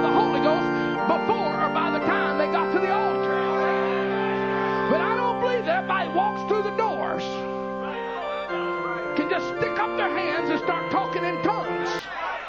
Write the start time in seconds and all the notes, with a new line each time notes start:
Already playing: D3 F3 A#3 F4 G5
0.97 D3 G3 A#3 D4 F5
2.01 C2 C3 G3 C4 G4 E5
3.57 C5
4.10 A4
5.20 G4
7.93 A#4
8.21 D5
8.48 F3 F4 C5
8.76 E3
9.03 D3
9.30 C3
9.56 A2 D5
9.83 A#2
10.09 C3
10.36 D3 A#4
10.62 E3 C5
11.64 F3 F4 A4
11.91 E3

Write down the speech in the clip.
the Holy Ghost before or by the time they got to the altar. But I don't believe that everybody walks through the doors can just stick up their hands and start talking in tongues